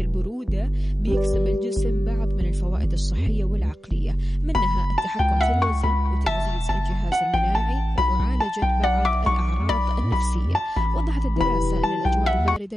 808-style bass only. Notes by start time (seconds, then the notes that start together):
Already playing: E1
0.48 G1
1.12 G1
1.33 G1
1.76 G1
2.41 G1
2.73 D2
2.83 G1
3.16 G2
3.26 G1
3.58 D2
3.91 F#1
4.55 F#1
4.76 F#1
5.19 C#2
5.51 F#2
5.67 C#2
5.83 C#2
6.26 F#1
6.48 E1
6.69 F#1
7.33 A1
7.98 B1
8.19 B1
8.62 B1
9.26 B1
9.58 F#2
9.69 B1
10.01 B2
10.12 B1
10.44 F#2
10.76 A1
11.41 E1
11.62 E1
12.05 B1
12.37 E2
12.53 B1